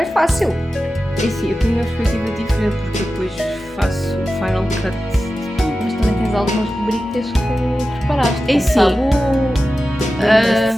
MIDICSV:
0, 0, Header, 1, 7, 480
1, 0, Start_track
1, 0, Key_signature, 4, "major"
1, 0, Tempo, 882353
1, 159, Time_signature, 4, 2, 24, 8
1, 5824, End_track
2, 0, Start_track
2, 0, Title_t, "Soft synth lead"
2, 0, Program_c, 0, 80
2, 0, Note_on_c, 0, 76, 89
2, 409, Note_on_c, 0, 73, 78
2, 417, Note_off_c, 0, 76, 0
2, 652, Note_on_c, 0, 71, 72
2, 660, Note_off_c, 0, 73, 0
2, 1366, Note_off_c, 0, 71, 0
2, 1847, Note_on_c, 0, 75, 84
2, 1923, Note_off_c, 0, 75, 0
2, 2089, Note_on_c, 0, 73, 94
2, 2308, Note_off_c, 0, 73, 0
2, 2325, Note_on_c, 0, 76, 89
2, 2781, Note_off_c, 0, 76, 0
2, 3045, Note_on_c, 0, 78, 98
2, 3525, Note_on_c, 0, 82, 105
2, 3533, Note_off_c, 0, 78, 0
2, 4002, Note_off_c, 0, 82, 0
2, 4008, Note_on_c, 0, 80, 106
2, 4491, Note_on_c, 0, 76, 89
2, 4499, Note_off_c, 0, 80, 0
2, 4728, Note_on_c, 0, 75, 88
2, 4736, Note_off_c, 0, 76, 0
2, 5444, Note_off_c, 0, 75, 0
2, 5683, Note_on_c, 0, 73, 91
2, 5824, Note_off_c, 0, 73, 0
2, 5824, End_track
3, 0, Start_track
3, 0, Title_t, "Grand piano"
3, 0, Program_c, 1, 0
3, 0, Control_c, 1, 64, 127
3, 0, Note_on_c, 1, 61, 64
3, 0, Note_on_c, 1, 69, 52
3, 0, Note_on_c, 1, 73, 62
3, 123, Note_off_c, 1, 61, 0
3, 125, Note_off_c, 1, 69, 0
3, 126, Note_off_c, 1, 73, 0
3, 155, Note_on_c, 1, 64, 64
3, 159, Note_on_c, 1, 47, 50
3, 159, Note_on_c, 1, 68, 57
3, 163, Note_on_c, 1, 71, 69
3, 166, Control_c, 1, 64, 0
3, 253, Control_c, 1, 64, 127
3, 858, Note_off_c, 1, 47, 0
3, 1070, Note_off_c, 1, 64, 0
3, 1071, Note_off_c, 1, 68, 0
3, 1073, Note_off_c, 1, 71, 0
3, 1116, Note_on_c, 1, 64, 70
3, 1120, Note_on_c, 1, 68, 65
3, 1122, Note_on_c, 1, 73, 88
3, 1346, Note_off_c, 1, 64, 0
3, 1348, Note_off_c, 1, 68, 0
3, 1349, Note_off_c, 1, 73, 0
3, 1356, Note_on_c, 1, 64, 72
3, 1359, Note_on_c, 1, 68, 71
3, 1361, Note_on_c, 1, 71, 80
3, 2042, Note_off_c, 1, 64, 0
3, 2043, Note_off_c, 1, 68, 0
3, 2044, Note_off_c, 1, 71, 0
3, 2076, Note_on_c, 1, 64, 62
3, 2079, Note_on_c, 1, 49, 55
3, 2079, Note_on_c, 1, 66, 55
3, 2081, Note_on_c, 1, 70, 75
3, 2087, Control_c, 1, 64, 0
3, 2193, Control_c, 1, 64, 127
3, 2778, Note_off_c, 1, 49, 0
3, 2990, Note_off_c, 1, 64, 0
3, 2991, Note_off_c, 1, 66, 0
3, 2992, Note_off_c, 1, 70, 0
3, 3037, Note_on_c, 1, 64, 82
3, 3040, Note_on_c, 1, 66, 68
3, 3043, Note_on_c, 1, 70, 86
3, 3267, Note_off_c, 1, 64, 0
3, 3268, Note_off_c, 1, 66, 0
3, 3269, Note_off_c, 1, 70, 0
3, 3276, Note_on_c, 1, 64, 64
3, 3279, Note_on_c, 1, 66, 58
3, 3282, Note_on_c, 1, 70, 69
3, 3962, Note_off_c, 1, 64, 0
3, 3963, Note_off_c, 1, 66, 0
3, 3965, Note_off_c, 1, 70, 0
3, 3998, Note_on_c, 1, 64, 63
3, 4000, Note_on_c, 1, 59, 53
3, 4001, Note_on_c, 1, 47, 59
3, 4001, Note_on_c, 1, 68, 62
3, 4004, Note_on_c, 1, 71, 67
3, 4007, Control_c, 1, 64, 0
3, 4096, Control_c, 1, 64, 127
3, 4698, Note_off_c, 1, 47, 0
3, 4698, Note_off_c, 1, 59, 0
3, 4911, Note_off_c, 1, 64, 0
3, 4912, Note_off_c, 1, 68, 0
3, 4914, Note_off_c, 1, 71, 0
3, 4959, Note_on_c, 1, 61, 80
3, 4961, Note_on_c, 1, 47, 65
3, 4961, Note_on_c, 1, 54, 62
3, 4961, Note_on_c, 1, 63, 75
3, 4965, Note_on_c, 1, 71, 81
3, 4967, Control_c, 1, 64, 0
3, 5059, Control_c, 1, 64, 127
3, 5187, Note_off_c, 1, 61, 0
3, 5188, Note_off_c, 1, 63, 0
3, 5190, Note_off_c, 1, 71, 0
3, 5198, Note_on_c, 1, 61, 67
3, 5203, Note_on_c, 1, 63, 53
3, 5205, Note_on_c, 1, 71, 65
3, 5658, Note_off_c, 1, 47, 0
3, 5659, Note_off_c, 1, 54, 0
3, 5824, Note_off_c, 1, 61, 0
3, 5824, Note_off_c, 1, 63, 0
3, 5824, Note_off_c, 1, 71, 0
3, 5824, End_track
4, 0, Start_track
4, 0, Title_t, "Steel-string acoustic guitar"
4, 0, Program_c, 2, 25
4, 0, Note_on_c, 2, 57, 69
4, 0, Note_on_c, 2, 61, 64
4, 0, Note_on_c, 2, 71, 58
4, 37, Note_on_c, 2, 64, 45
4, 153, Note_off_c, 2, 57, 0
4, 155, Note_on_c, 2, 52, 70
4, 207, Note_off_c, 2, 61, 0
4, 273, Note_on_c, 2, 59, 48
4, 394, Note_off_c, 2, 64, 0
4, 396, Note_on_c, 2, 64, 61
4, 511, Note_off_c, 2, 59, 0
4, 517, Note_on_c, 2, 59, 49
4, 632, Note_off_c, 2, 71, 0
4, 634, Note_on_c, 2, 68, 65
4, 751, Note_off_c, 2, 64, 0
4, 754, Note_on_c, 2, 64, 48
4, 867, Note_off_c, 2, 59, 0
4, 873, Note_on_c, 2, 59, 53
4, 991, Note_off_c, 2, 64, 0
4, 994, Note_on_c, 2, 64, 52
4, 1110, Note_off_c, 2, 52, 0
4, 1112, Note_on_c, 2, 52, 70
4, 1226, Note_off_c, 2, 59, 0
4, 1233, Note_on_c, 2, 59, 62
4, 1355, Note_off_c, 2, 64, 0
4, 1357, Note_on_c, 2, 64, 56
4, 1469, Note_off_c, 2, 59, 0
4, 1476, Note_on_c, 2, 59, 55
4, 1589, Note_off_c, 2, 68, 0
4, 1596, Note_on_c, 2, 68, 55
4, 1715, Note_off_c, 2, 64, 0
4, 1717, Note_on_c, 2, 64, 52
4, 1830, Note_off_c, 2, 59, 0
4, 1837, Note_on_c, 2, 59, 66
4, 1955, Note_off_c, 2, 64, 0
4, 1957, Note_on_c, 2, 64, 47
4, 2075, Note_on_c, 2, 42, 66
4, 2126, Note_off_c, 2, 59, 0
4, 2126, Note_off_c, 2, 68, 0
4, 2195, Note_on_c, 2, 58, 48
4, 2211, Note_off_c, 2, 52, 0
4, 2211, Note_off_c, 2, 64, 0
4, 2316, Note_on_c, 2, 61, 53
4, 2430, Note_off_c, 2, 58, 0
4, 2436, Note_on_c, 2, 58, 54
4, 2556, Note_on_c, 2, 70, 58
4, 2672, Note_off_c, 2, 61, 0
4, 2679, Note_on_c, 2, 61, 50
4, 2791, Note_off_c, 2, 58, 0
4, 2797, Note_on_c, 2, 58, 58
4, 2912, Note_off_c, 2, 61, 0
4, 2918, Note_on_c, 2, 61, 52
4, 3032, Note_off_c, 2, 42, 0
4, 3039, Note_on_c, 2, 42, 74
4, 3153, Note_off_c, 2, 58, 0
4, 3159, Note_on_c, 2, 58, 65
4, 3270, Note_off_c, 2, 61, 0
4, 3277, Note_on_c, 2, 61, 55
4, 3394, Note_off_c, 2, 58, 0
4, 3400, Note_on_c, 2, 58, 60
4, 3514, Note_off_c, 2, 70, 0
4, 3521, Note_on_c, 2, 70, 57
4, 3632, Note_off_c, 2, 61, 0
4, 3639, Note_on_c, 2, 61, 51
4, 3754, Note_off_c, 2, 58, 0
4, 3761, Note_on_c, 2, 58, 67
4, 3875, Note_off_c, 2, 61, 0
4, 3881, Note_on_c, 2, 61, 53
4, 3999, Note_off_c, 2, 42, 0
4, 3999, Note_on_c, 2, 47, 78
4, 4048, Note_off_c, 2, 58, 0
4, 4048, Note_off_c, 2, 61, 0
4, 4048, Note_off_c, 2, 70, 0
4, 4119, Note_on_c, 2, 59, 50
4, 4239, Note_on_c, 2, 64, 57
4, 4357, Note_off_c, 2, 59, 0
4, 4359, Note_on_c, 2, 59, 54
4, 4477, Note_on_c, 2, 68, 66
4, 4593, Note_off_c, 2, 64, 0
4, 4599, Note_on_c, 2, 64, 51
4, 4717, Note_off_c, 2, 59, 0
4, 4719, Note_on_c, 2, 59, 63
4, 4831, Note_off_c, 2, 64, 0
4, 4837, Note_on_c, 2, 64, 57
4, 4953, Note_off_c, 2, 47, 0
4, 4959, Note_on_c, 2, 47, 71
4, 5006, Note_off_c, 2, 64, 0
4, 5006, Note_off_c, 2, 68, 0
4, 5075, Note_off_c, 2, 59, 0
4, 5078, Note_on_c, 2, 61, 61
4, 5198, Note_on_c, 2, 63, 58
4, 5311, Note_off_c, 2, 61, 0
4, 5317, Note_on_c, 2, 61, 60
4, 5437, Note_on_c, 2, 66, 64
4, 5550, Note_off_c, 2, 63, 0
4, 5556, Note_on_c, 2, 63, 60
4, 5669, Note_off_c, 2, 61, 0
4, 5675, Note_on_c, 2, 61, 70
4, 5791, Note_off_c, 2, 63, 0
4, 5798, Note_on_c, 2, 63, 55
4, 5824, Note_off_c, 2, 47, 0
4, 5824, Note_off_c, 2, 61, 0
4, 5824, Note_off_c, 2, 63, 0
4, 5824, Note_off_c, 2, 66, 0
4, 5824, End_track
5, 0, Start_track
5, 0, Title_t, "String section"
5, 0, Program_c, 3, 48
5, 0, Note_on_c, 3, 57, 60
5, 0, Note_on_c, 3, 59, 59
5, 0, Note_on_c, 3, 61, 62
5, 139, Note_off_c, 3, 57, 0
5, 139, Note_off_c, 3, 59, 0
5, 139, Note_off_c, 3, 61, 0
5, 159, Note_on_c, 3, 68, 66
5, 161, Note_on_c, 3, 52, 67
5, 161, Note_on_c, 3, 71, 70
5, 162, Note_on_c, 3, 64, 60
5, 2060, Note_off_c, 3, 68, 0
5, 2061, Note_off_c, 3, 52, 0
5, 2061, Note_off_c, 3, 71, 0
5, 2075, Note_on_c, 3, 61, 60
5, 2077, Note_on_c, 3, 70, 69
5, 2078, Note_on_c, 3, 54, 70
5, 3978, Note_off_c, 3, 61, 0
5, 3979, Note_off_c, 3, 54, 0
5, 3979, Note_off_c, 3, 70, 0
5, 4001, Note_on_c, 3, 56, 70
5, 4001, Note_on_c, 3, 59, 60
5, 4939, Note_off_c, 3, 64, 0
5, 4951, Note_off_c, 3, 56, 0
5, 4957, Note_on_c, 3, 61, 63
5, 4959, Note_on_c, 3, 63, 84
5, 5824, Note_off_c, 3, 59, 0
5, 5824, Note_off_c, 3, 61, 0
5, 5824, Note_off_c, 3, 63, 0
5, 5824, End_track
6, 0, Start_track
6, 0, Title_t, "Fingered electric bass"
6, 0, Program_c, 4, 33
6, 0, Note_on_c, 4, 37, 77
6, 137, Note_off_c, 4, 37, 0
6, 159, Note_on_c, 4, 28, 92
6, 497, Note_off_c, 4, 28, 0
6, 519, Note_on_c, 4, 30, 72
6, 857, Note_off_c, 4, 30, 0
6, 874, Note_on_c, 4, 28, 80
6, 1335, Note_off_c, 4, 28, 0
6, 1356, Note_on_c, 4, 32, 85
6, 2056, Note_off_c, 4, 32, 0
6, 2078, Note_on_c, 4, 30, 94
6, 2417, Note_off_c, 4, 30, 0
6, 2437, Note_on_c, 4, 32, 77
6, 2797, Note_off_c, 4, 32, 0
6, 2797, Note_on_c, 4, 30, 89
6, 3256, Note_off_c, 4, 30, 0
6, 3276, Note_on_c, 4, 34, 87
6, 3976, Note_off_c, 4, 34, 0
6, 3999, Note_on_c, 4, 35, 95
6, 4337, Note_off_c, 4, 35, 0
6, 4359, Note_on_c, 4, 37, 70
6, 4698, Note_off_c, 4, 37, 0
6, 4717, Note_on_c, 4, 35, 88
6, 4941, Note_off_c, 4, 35, 0
6, 4959, Note_on_c, 4, 35, 85
6, 5182, Note_off_c, 4, 35, 0
6, 5197, Note_on_c, 4, 37, 86
6, 5824, Note_off_c, 4, 37, 0
6, 5824, End_track
7, 0, Start_track
7, 0, Title_t, "Drums"
7, 158, Note_on_c, 9, 42, 84
7, 159, Note_on_c, 9, 36, 107
7, 213, Note_off_c, 9, 36, 0
7, 213, Note_off_c, 9, 42, 0
7, 401, Note_on_c, 9, 42, 47
7, 455, Note_off_c, 9, 42, 0
7, 638, Note_on_c, 9, 42, 72
7, 641, Note_on_c, 9, 38, 86
7, 693, Note_off_c, 9, 42, 0
7, 695, Note_off_c, 9, 38, 0
7, 876, Note_on_c, 9, 36, 77
7, 878, Note_on_c, 9, 42, 56
7, 931, Note_off_c, 9, 36, 0
7, 932, Note_off_c, 9, 42, 0
7, 1118, Note_on_c, 9, 36, 85
7, 1120, Note_on_c, 9, 42, 89
7, 1172, Note_off_c, 9, 36, 0
7, 1174, Note_off_c, 9, 42, 0
7, 1357, Note_on_c, 9, 36, 87
7, 1358, Note_on_c, 9, 42, 66
7, 1411, Note_off_c, 9, 36, 0
7, 1413, Note_off_c, 9, 42, 0
7, 1601, Note_on_c, 9, 42, 69
7, 1602, Note_on_c, 9, 38, 95
7, 1655, Note_off_c, 9, 42, 0
7, 1656, Note_off_c, 9, 38, 0
7, 1836, Note_on_c, 9, 42, 69
7, 1890, Note_off_c, 9, 42, 0
7, 2076, Note_on_c, 9, 42, 95
7, 2078, Note_on_c, 9, 36, 96
7, 2131, Note_off_c, 9, 42, 0
7, 2132, Note_off_c, 9, 36, 0
7, 2319, Note_on_c, 9, 42, 49
7, 2373, Note_off_c, 9, 42, 0
7, 2558, Note_on_c, 9, 42, 71
7, 2561, Note_on_c, 9, 38, 89
7, 2613, Note_off_c, 9, 42, 0
7, 2616, Note_off_c, 9, 38, 0
7, 2797, Note_on_c, 9, 36, 76
7, 2799, Note_on_c, 9, 42, 52
7, 2851, Note_off_c, 9, 36, 0
7, 2854, Note_off_c, 9, 42, 0
7, 3039, Note_on_c, 9, 36, 79
7, 3041, Note_on_c, 9, 42, 89
7, 3094, Note_off_c, 9, 36, 0
7, 3096, Note_off_c, 9, 42, 0
7, 3278, Note_on_c, 9, 36, 84
7, 3279, Note_on_c, 9, 42, 70
7, 3332, Note_off_c, 9, 36, 0
7, 3333, Note_off_c, 9, 42, 0
7, 3521, Note_on_c, 9, 42, 81
7, 3522, Note_on_c, 9, 38, 106
7, 3575, Note_off_c, 9, 42, 0
7, 3577, Note_off_c, 9, 38, 0
7, 3758, Note_on_c, 9, 42, 68
7, 3813, Note_off_c, 9, 42, 0
7, 3998, Note_on_c, 9, 42, 87
7, 4000, Note_on_c, 9, 36, 113
7, 4052, Note_off_c, 9, 42, 0
7, 4054, Note_off_c, 9, 36, 0
7, 4241, Note_on_c, 9, 42, 54
7, 4296, Note_off_c, 9, 42, 0
7, 4479, Note_on_c, 9, 42, 78
7, 4482, Note_on_c, 9, 38, 107
7, 4533, Note_off_c, 9, 42, 0
7, 4536, Note_off_c, 9, 38, 0
7, 4717, Note_on_c, 9, 36, 81
7, 4717, Note_on_c, 9, 42, 57
7, 4771, Note_off_c, 9, 42, 0
7, 4772, Note_off_c, 9, 36, 0
7, 4959, Note_on_c, 9, 36, 95
7, 4960, Note_on_c, 9, 42, 93
7, 5013, Note_off_c, 9, 36, 0
7, 5015, Note_off_c, 9, 42, 0
7, 5199, Note_on_c, 9, 36, 79
7, 5200, Note_on_c, 9, 42, 71
7, 5253, Note_off_c, 9, 36, 0
7, 5255, Note_off_c, 9, 42, 0
7, 5443, Note_on_c, 9, 42, 80
7, 5444, Note_on_c, 9, 38, 108
7, 5497, Note_off_c, 9, 42, 0
7, 5499, Note_off_c, 9, 38, 0
7, 5679, Note_on_c, 9, 42, 65
7, 5734, Note_off_c, 9, 42, 0
7, 5824, End_track
0, 0, End_of_file